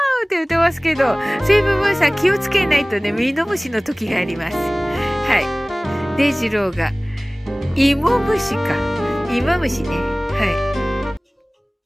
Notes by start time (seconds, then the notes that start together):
0.50 F1, ride
0.95 C4 G#4, hi-hat pedal, ride
1.24 D#3 G#3 F4 D5, muted upright bass stroke
1.39 G#1 D#4 C5, ride
1.81 F#1 C4 D#4 G#4 A#4, hi-hat pedal, ride
2.12 C4 G#4, ride
2.28 C2 C4 G4, ride
2.58 F3 A#3 D#4 G4
2.72 F#2, hi-hat pedal, ride
3.02 D#3 G#3 D4 F4
3.17 F2, ride
3.47 snare
3.62 hi-hat pedal, ride
3.91 F#2, ride
4.06 C2 F3 A#3 D#4 G4, ride
4.35 ride
4.51 D#3 G#3 D4 F4, hi-hat pedal, ride
4.79 kick
4.94 F1 C4 G#4, ride
5.40 C4 G4, hi-hat pedal, ride
5.68 G#3 F4, muted upright bass stroke, ride
5.84 F1 D#3 G3 G#3 D4 D#4 F4, ride
6.29 hi-hat pedal, ride
6.73 G#1, ride
7.17 hi-hat pedal, ride
7.46 G#3 D4 G4 C5, ride
7.61 F1, ride
8.06 G3 A#3 C4 F4 G4 A#4, hi-hat pedal, ride
8.35 F#1, ride
8.51 G1 D4 A#4
8.79 kick
8.96 F3 A#3 D4 D#4 G#4, hi-hat pedal, ride
9.00 G#4
9.24 A#3 G4, snare, ride
9.40 F1 F#3 B3 E4 A4, ride
9.70 G3 C4 F4 A#4
9.84 D4 A#4, hi-hat pedal, ride
10.29 G1 G4 D5, ride
10.58 ride
10.73 G3 C4 F4 G4 A#4 C5, hi-hat pedal, ride
11.03 D4 A#4, ride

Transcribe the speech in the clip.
うって言ってますけど、セイムムーンさん気をつけないとね、みのむしの時があります。はい。デジローが、芋虫か。芋虫ね。はい。